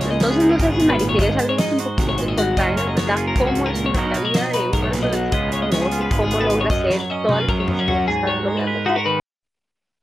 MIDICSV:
0, 0, Header, 1, 5, 480
1, 0, Start_track
1, 0, Key_signature, 6, "major"
1, 0, Tempo, 393185
1, 1455, Time_signature, 7, 3, 24, 8
1, 11231, End_track
2, 0, Start_track
2, 0, Title_t, "Clean electric guitar"
2, 0, Program_c, 0, 27
2, 6, Note_on_c, 0, 73, 55
2, 125, Note_off_c, 0, 73, 0
2, 129, Note_on_c, 0, 75, 58
2, 250, Note_off_c, 0, 75, 0
2, 250, Note_on_c, 0, 73, 74
2, 369, Note_on_c, 0, 68, 62
2, 372, Note_off_c, 0, 73, 0
2, 604, Note_off_c, 0, 68, 0
2, 604, Note_on_c, 0, 70, 55
2, 847, Note_off_c, 0, 70, 0
2, 847, Note_on_c, 0, 68, 60
2, 1091, Note_off_c, 0, 68, 0
2, 1095, Note_on_c, 0, 71, 66
2, 1327, Note_off_c, 0, 71, 0
2, 1332, Note_on_c, 0, 73, 63
2, 1449, Note_off_c, 0, 73, 0
2, 1449, Note_on_c, 0, 75, 75
2, 1693, Note_off_c, 0, 75, 0
2, 1693, Note_on_c, 0, 72, 57
2, 1814, Note_off_c, 0, 72, 0
2, 1820, Note_on_c, 0, 73, 60
2, 1929, Note_off_c, 0, 73, 0
2, 1934, Note_on_c, 0, 75, 66
2, 2177, Note_off_c, 0, 75, 0
2, 2177, Note_on_c, 0, 72, 63
2, 2424, Note_off_c, 0, 72, 0
2, 2424, Note_on_c, 0, 70, 72
2, 2540, Note_off_c, 0, 70, 0
2, 2548, Note_on_c, 0, 73, 57
2, 2662, Note_off_c, 0, 73, 0
2, 2662, Note_on_c, 0, 72, 65
2, 2787, Note_off_c, 0, 72, 0
2, 2787, Note_on_c, 0, 75, 58
2, 2902, Note_off_c, 0, 75, 0
2, 2907, Note_on_c, 0, 66, 60
2, 3142, Note_off_c, 0, 66, 0
2, 3147, Note_on_c, 0, 75, 72
2, 3382, Note_off_c, 0, 75, 0
2, 3387, Note_on_c, 0, 73, 61
2, 3509, Note_off_c, 0, 73, 0
2, 3509, Note_on_c, 0, 75, 61
2, 3624, Note_off_c, 0, 75, 0
2, 3634, Note_on_c, 0, 73, 70
2, 3747, Note_off_c, 0, 73, 0
2, 3749, Note_on_c, 0, 68, 62
2, 3984, Note_off_c, 0, 68, 0
2, 3998, Note_on_c, 0, 70, 58
2, 4229, Note_off_c, 0, 70, 0
2, 4238, Note_on_c, 0, 66, 55
2, 4466, Note_off_c, 0, 66, 0
2, 4466, Note_on_c, 0, 70, 66
2, 4703, Note_off_c, 0, 70, 0
2, 4712, Note_on_c, 0, 73, 56
2, 4831, Note_off_c, 0, 73, 0
2, 4831, Note_on_c, 0, 75, 73
2, 5068, Note_off_c, 0, 75, 0
2, 5068, Note_on_c, 0, 71, 63
2, 5187, Note_off_c, 0, 71, 0
2, 5187, Note_on_c, 0, 73, 60
2, 5302, Note_off_c, 0, 73, 0
2, 5302, Note_on_c, 0, 75, 64
2, 5539, Note_off_c, 0, 75, 0
2, 5544, Note_on_c, 0, 71, 64
2, 5775, Note_off_c, 0, 71, 0
2, 5780, Note_on_c, 0, 70, 78
2, 5891, Note_off_c, 0, 70, 0
2, 5896, Note_on_c, 0, 73, 63
2, 6017, Note_off_c, 0, 73, 0
2, 6017, Note_on_c, 0, 71, 70
2, 6133, Note_off_c, 0, 71, 0
2, 6138, Note_on_c, 0, 75, 64
2, 6259, Note_off_c, 0, 75, 0
2, 6264, Note_on_c, 0, 66, 62
2, 6502, Note_off_c, 0, 66, 0
2, 6505, Note_on_c, 0, 75, 76
2, 6743, Note_off_c, 0, 75, 0
2, 6753, Note_on_c, 0, 73, 59
2, 6859, Note_off_c, 0, 73, 0
2, 6864, Note_on_c, 0, 75, 64
2, 6979, Note_off_c, 0, 75, 0
2, 6983, Note_on_c, 0, 73, 68
2, 7102, Note_off_c, 0, 73, 0
2, 7103, Note_on_c, 0, 68, 61
2, 7337, Note_off_c, 0, 68, 0
2, 7337, Note_on_c, 0, 71, 58
2, 7585, Note_off_c, 0, 71, 0
2, 7585, Note_on_c, 0, 68, 57
2, 7822, Note_off_c, 0, 68, 0
2, 7822, Note_on_c, 0, 71, 63
2, 8062, Note_off_c, 0, 71, 0
2, 8068, Note_on_c, 0, 73, 58
2, 8184, Note_off_c, 0, 73, 0
2, 8189, Note_on_c, 0, 75, 80
2, 8421, Note_off_c, 0, 75, 0
2, 8421, Note_on_c, 0, 71, 58
2, 8545, Note_off_c, 0, 71, 0
2, 8545, Note_on_c, 0, 73, 60
2, 8668, Note_off_c, 0, 73, 0
2, 8668, Note_on_c, 0, 75, 64
2, 8914, Note_off_c, 0, 75, 0
2, 8914, Note_on_c, 0, 71, 64
2, 9141, Note_off_c, 0, 71, 0
2, 9146, Note_on_c, 0, 70, 73
2, 9263, Note_off_c, 0, 70, 0
2, 9278, Note_on_c, 0, 73, 58
2, 9394, Note_off_c, 0, 73, 0
2, 9394, Note_on_c, 0, 70, 64
2, 9510, Note_off_c, 0, 70, 0
2, 9510, Note_on_c, 0, 73, 62
2, 9620, Note_on_c, 0, 66, 61
2, 9625, Note_off_c, 0, 73, 0
2, 9856, Note_off_c, 0, 66, 0
2, 9861, Note_on_c, 0, 68, 80
2, 10099, Note_off_c, 0, 68, 0
2, 10100, Note_on_c, 0, 73, 63
2, 10339, Note_off_c, 0, 73, 0
2, 10339, Note_on_c, 0, 70, 74
2, 10465, Note_off_c, 0, 70, 0
2, 10465, Note_on_c, 0, 71, 64
2, 10580, Note_off_c, 0, 71, 0
2, 10580, Note_on_c, 0, 70, 69
2, 10817, Note_on_c, 0, 66, 84
2, 10818, Note_off_c, 0, 70, 0
2, 10940, Note_off_c, 0, 66, 0
2, 10940, Note_on_c, 0, 70, 62
2, 11057, Note_on_c, 0, 71, 71
2, 11058, Note_off_c, 0, 70, 0
2, 11231, Note_off_c, 0, 71, 0
2, 11231, End_track
3, 0, Start_track
3, 0, Title_t, "Clean electric guitar"
3, 0, Program_c, 1, 27
3, 0, Note_on_c, 1, 49, 60
3, 26, Note_on_c, 1, 56, 58
3, 269, Note_on_c, 1, 59, 55
3, 505, Note_on_c, 1, 63, 51
3, 630, Note_off_c, 1, 63, 0
3, 630, Note_on_c, 1, 65, 42
3, 726, Note_off_c, 1, 49, 0
3, 741, Note_on_c, 1, 49, 59
3, 978, Note_off_c, 1, 49, 0
3, 980, Note_on_c, 1, 47, 57
3, 1217, Note_off_c, 1, 47, 0
3, 1225, Note_on_c, 1, 46, 63
3, 1433, Note_off_c, 1, 56, 0
3, 1460, Note_off_c, 1, 46, 0
3, 1463, Note_off_c, 1, 59, 0
3, 1463, Note_off_c, 1, 65, 0
3, 1466, Note_on_c, 1, 44, 63
3, 1708, Note_on_c, 1, 56, 55
3, 1957, Note_on_c, 1, 63, 52
3, 2197, Note_on_c, 1, 66, 50
3, 2422, Note_off_c, 1, 44, 0
3, 2433, Note_on_c, 1, 48, 52
3, 2664, Note_off_c, 1, 48, 0
3, 2669, Note_on_c, 1, 46, 52
3, 2897, Note_off_c, 1, 46, 0
3, 2902, Note_on_c, 1, 44, 54
3, 3115, Note_off_c, 1, 56, 0
3, 3120, Note_off_c, 1, 63, 0
3, 3140, Note_off_c, 1, 44, 0
3, 3149, Note_on_c, 1, 42, 58
3, 3161, Note_on_c, 1, 54, 46
3, 3163, Note_on_c, 1, 61, 54
3, 3168, Note_off_c, 1, 66, 0
3, 3172, Note_on_c, 1, 65, 53
3, 3184, Note_on_c, 1, 70, 49
3, 3385, Note_off_c, 1, 54, 0
3, 3390, Note_on_c, 1, 54, 58
3, 3627, Note_off_c, 1, 61, 0
3, 3632, Note_on_c, 1, 59, 55
3, 3748, Note_off_c, 1, 59, 0
3, 3748, Note_on_c, 1, 61, 41
3, 3855, Note_off_c, 1, 65, 0
3, 3870, Note_on_c, 1, 65, 53
3, 4095, Note_off_c, 1, 42, 0
3, 4109, Note_on_c, 1, 42, 59
3, 4344, Note_off_c, 1, 42, 0
3, 4350, Note_on_c, 1, 44, 57
3, 4575, Note_off_c, 1, 44, 0
3, 4580, Note_on_c, 1, 46, 58
3, 4796, Note_off_c, 1, 65, 0
3, 4812, Note_off_c, 1, 70, 0
3, 4820, Note_off_c, 1, 46, 0
3, 4824, Note_off_c, 1, 61, 0
3, 4826, Note_off_c, 1, 54, 0
3, 4829, Note_on_c, 1, 47, 62
3, 4841, Note_on_c, 1, 54, 52
3, 4850, Note_on_c, 1, 63, 51
3, 4861, Note_on_c, 1, 66, 52
3, 4868, Note_on_c, 1, 70, 60
3, 5047, Note_off_c, 1, 54, 0
3, 5062, Note_on_c, 1, 54, 56
3, 5301, Note_off_c, 1, 63, 0
3, 5315, Note_on_c, 1, 63, 54
3, 5536, Note_off_c, 1, 66, 0
3, 5551, Note_on_c, 1, 66, 46
3, 5778, Note_off_c, 1, 47, 0
3, 5783, Note_on_c, 1, 44, 61
3, 6018, Note_off_c, 1, 44, 0
3, 6023, Note_on_c, 1, 46, 59
3, 6248, Note_off_c, 1, 46, 0
3, 6253, Note_on_c, 1, 47, 61
3, 6477, Note_off_c, 1, 66, 0
3, 6480, Note_off_c, 1, 63, 0
3, 6490, Note_on_c, 1, 49, 68
3, 6496, Note_off_c, 1, 54, 0
3, 6496, Note_off_c, 1, 70, 0
3, 6497, Note_off_c, 1, 47, 0
3, 6501, Note_on_c, 1, 56, 53
3, 6507, Note_on_c, 1, 59, 55
3, 6519, Note_on_c, 1, 65, 52
3, 6525, Note_on_c, 1, 71, 55
3, 6724, Note_off_c, 1, 56, 0
3, 6738, Note_on_c, 1, 56, 55
3, 6984, Note_off_c, 1, 59, 0
3, 7000, Note_on_c, 1, 59, 53
3, 7224, Note_off_c, 1, 65, 0
3, 7229, Note_on_c, 1, 65, 50
3, 7448, Note_off_c, 1, 56, 0
3, 7462, Note_on_c, 1, 56, 58
3, 7692, Note_off_c, 1, 59, 0
3, 7707, Note_on_c, 1, 59, 52
3, 7922, Note_off_c, 1, 56, 0
3, 7936, Note_on_c, 1, 56, 54
3, 8150, Note_off_c, 1, 56, 0
3, 8156, Note_off_c, 1, 65, 0
3, 8164, Note_off_c, 1, 71, 0
3, 8175, Note_on_c, 1, 42, 66
3, 8176, Note_off_c, 1, 49, 0
3, 8184, Note_off_c, 1, 59, 0
3, 8426, Note_on_c, 1, 54, 54
3, 8680, Note_on_c, 1, 61, 54
3, 8911, Note_on_c, 1, 63, 45
3, 9034, Note_off_c, 1, 63, 0
3, 9034, Note_on_c, 1, 65, 44
3, 9143, Note_off_c, 1, 54, 0
3, 9157, Note_on_c, 1, 54, 57
3, 9387, Note_off_c, 1, 61, 0
3, 9391, Note_on_c, 1, 59, 51
3, 9510, Note_off_c, 1, 59, 0
3, 9510, Note_on_c, 1, 61, 44
3, 9614, Note_off_c, 1, 54, 0
3, 9629, Note_on_c, 1, 54, 55
3, 9856, Note_off_c, 1, 42, 0
3, 9864, Note_off_c, 1, 61, 0
3, 9866, Note_off_c, 1, 65, 0
3, 9876, Note_on_c, 1, 44, 69
3, 10116, Note_on_c, 1, 66, 55
3, 10343, Note_off_c, 1, 54, 0
3, 10348, Note_on_c, 1, 56, 63
3, 10588, Note_on_c, 1, 71, 52
3, 10806, Note_off_c, 1, 66, 0
3, 10811, Note_on_c, 1, 63, 59
3, 10929, Note_off_c, 1, 63, 0
3, 10929, Note_on_c, 1, 66, 44
3, 11053, Note_on_c, 1, 51, 61
3, 11231, Note_off_c, 1, 44, 0
3, 11231, Note_off_c, 1, 51, 0
3, 11231, Note_off_c, 1, 56, 0
3, 11231, Note_off_c, 1, 66, 0
3, 11231, Note_off_c, 1, 71, 0
3, 11231, End_track
4, 0, Start_track
4, 0, Title_t, "Picked electric bass"
4, 0, Program_c, 2, 34
4, 0, Note_on_c, 2, 37, 83
4, 685, Note_off_c, 2, 37, 0
4, 728, Note_on_c, 2, 32, 74
4, 1403, Note_off_c, 2, 32, 0
4, 1451, Note_on_c, 2, 32, 87
4, 1677, Note_off_c, 2, 32, 0
4, 2421, Note_on_c, 2, 32, 71
4, 3091, Note_off_c, 2, 32, 0
4, 3142, Note_on_c, 2, 30, 80
4, 4052, Note_off_c, 2, 30, 0
4, 4099, Note_on_c, 2, 37, 71
4, 4771, Note_off_c, 2, 37, 0
4, 4821, Note_on_c, 2, 35, 91
4, 5044, Note_off_c, 2, 35, 0
4, 5779, Note_on_c, 2, 35, 70
4, 6451, Note_off_c, 2, 35, 0
4, 6501, Note_on_c, 2, 37, 82
4, 7412, Note_off_c, 2, 37, 0
4, 7460, Note_on_c, 2, 32, 77
4, 8131, Note_off_c, 2, 32, 0
4, 8179, Note_on_c, 2, 42, 89
4, 8403, Note_off_c, 2, 42, 0
4, 9142, Note_on_c, 2, 42, 69
4, 9811, Note_off_c, 2, 42, 0
4, 11231, End_track
5, 0, Start_track
5, 0, Title_t, "Drums"
5, 11, Note_on_c, 9, 42, 51
5, 21, Note_on_c, 9, 38, 30
5, 134, Note_off_c, 9, 42, 0
5, 143, Note_off_c, 9, 38, 0
5, 246, Note_on_c, 9, 42, 69
5, 255, Note_on_c, 9, 38, 92
5, 368, Note_off_c, 9, 42, 0
5, 377, Note_off_c, 9, 38, 0
5, 489, Note_on_c, 9, 42, 59
5, 611, Note_off_c, 9, 42, 0
5, 726, Note_on_c, 9, 42, 69
5, 727, Note_on_c, 9, 36, 86
5, 848, Note_off_c, 9, 42, 0
5, 849, Note_off_c, 9, 36, 0
5, 972, Note_on_c, 9, 42, 51
5, 1094, Note_off_c, 9, 42, 0
5, 1212, Note_on_c, 9, 42, 56
5, 1334, Note_off_c, 9, 42, 0
5, 1452, Note_on_c, 9, 36, 81
5, 1456, Note_on_c, 9, 42, 67
5, 1574, Note_off_c, 9, 36, 0
5, 1578, Note_off_c, 9, 42, 0
5, 1696, Note_on_c, 9, 42, 54
5, 1818, Note_off_c, 9, 42, 0
5, 1934, Note_on_c, 9, 42, 73
5, 1943, Note_on_c, 9, 38, 84
5, 2056, Note_off_c, 9, 42, 0
5, 2065, Note_off_c, 9, 38, 0
5, 2179, Note_on_c, 9, 42, 57
5, 2301, Note_off_c, 9, 42, 0
5, 2417, Note_on_c, 9, 36, 94
5, 2421, Note_on_c, 9, 42, 69
5, 2431, Note_on_c, 9, 38, 27
5, 2539, Note_off_c, 9, 36, 0
5, 2543, Note_off_c, 9, 42, 0
5, 2553, Note_off_c, 9, 38, 0
5, 2659, Note_on_c, 9, 42, 52
5, 2781, Note_off_c, 9, 42, 0
5, 2900, Note_on_c, 9, 42, 53
5, 3022, Note_off_c, 9, 42, 0
5, 3139, Note_on_c, 9, 36, 85
5, 3140, Note_on_c, 9, 42, 69
5, 3261, Note_off_c, 9, 36, 0
5, 3262, Note_off_c, 9, 42, 0
5, 3384, Note_on_c, 9, 42, 52
5, 3506, Note_off_c, 9, 42, 0
5, 3622, Note_on_c, 9, 42, 67
5, 3632, Note_on_c, 9, 38, 97
5, 3745, Note_off_c, 9, 42, 0
5, 3754, Note_off_c, 9, 38, 0
5, 3865, Note_on_c, 9, 42, 54
5, 3987, Note_off_c, 9, 42, 0
5, 4100, Note_on_c, 9, 36, 91
5, 4102, Note_on_c, 9, 42, 67
5, 4222, Note_off_c, 9, 36, 0
5, 4224, Note_off_c, 9, 42, 0
5, 4338, Note_on_c, 9, 42, 51
5, 4460, Note_off_c, 9, 42, 0
5, 4583, Note_on_c, 9, 42, 51
5, 4705, Note_off_c, 9, 42, 0
5, 4816, Note_on_c, 9, 42, 66
5, 4817, Note_on_c, 9, 36, 90
5, 4938, Note_off_c, 9, 42, 0
5, 4939, Note_off_c, 9, 36, 0
5, 5056, Note_on_c, 9, 42, 53
5, 5178, Note_off_c, 9, 42, 0
5, 5299, Note_on_c, 9, 42, 68
5, 5309, Note_on_c, 9, 38, 94
5, 5421, Note_off_c, 9, 42, 0
5, 5431, Note_off_c, 9, 38, 0
5, 5535, Note_on_c, 9, 42, 57
5, 5657, Note_off_c, 9, 42, 0
5, 5775, Note_on_c, 9, 42, 70
5, 5779, Note_on_c, 9, 36, 88
5, 5897, Note_off_c, 9, 42, 0
5, 5901, Note_off_c, 9, 36, 0
5, 6022, Note_on_c, 9, 42, 54
5, 6032, Note_on_c, 9, 38, 26
5, 6144, Note_off_c, 9, 42, 0
5, 6154, Note_off_c, 9, 38, 0
5, 6257, Note_on_c, 9, 42, 53
5, 6380, Note_off_c, 9, 42, 0
5, 6495, Note_on_c, 9, 42, 70
5, 6499, Note_on_c, 9, 36, 86
5, 6617, Note_off_c, 9, 42, 0
5, 6621, Note_off_c, 9, 36, 0
5, 6737, Note_on_c, 9, 42, 53
5, 6859, Note_off_c, 9, 42, 0
5, 6978, Note_on_c, 9, 42, 70
5, 6988, Note_on_c, 9, 38, 86
5, 7100, Note_off_c, 9, 42, 0
5, 7110, Note_off_c, 9, 38, 0
5, 7221, Note_on_c, 9, 42, 55
5, 7343, Note_off_c, 9, 42, 0
5, 7458, Note_on_c, 9, 42, 69
5, 7460, Note_on_c, 9, 36, 89
5, 7581, Note_off_c, 9, 42, 0
5, 7582, Note_off_c, 9, 36, 0
5, 7701, Note_on_c, 9, 42, 51
5, 7823, Note_off_c, 9, 42, 0
5, 7934, Note_on_c, 9, 42, 49
5, 8056, Note_off_c, 9, 42, 0
5, 8178, Note_on_c, 9, 42, 65
5, 8179, Note_on_c, 9, 36, 88
5, 8300, Note_off_c, 9, 42, 0
5, 8301, Note_off_c, 9, 36, 0
5, 8423, Note_on_c, 9, 38, 44
5, 8545, Note_off_c, 9, 38, 0
5, 8897, Note_on_c, 9, 48, 66
5, 9019, Note_off_c, 9, 48, 0
5, 9139, Note_on_c, 9, 36, 88
5, 9140, Note_on_c, 9, 47, 55
5, 9261, Note_off_c, 9, 36, 0
5, 9262, Note_off_c, 9, 47, 0
5, 9373, Note_on_c, 9, 45, 73
5, 9495, Note_off_c, 9, 45, 0
5, 9620, Note_on_c, 9, 43, 66
5, 9742, Note_off_c, 9, 43, 0
5, 11231, End_track
0, 0, End_of_file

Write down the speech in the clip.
Entonces, no sé si Mari, quieres abrirte un poquitito y contarnos, ¿verdad? ¿Cómo es una, la vida de un ortodoncista como vos y cómo logra hacer todas las cosas que vos estás logrando hacer?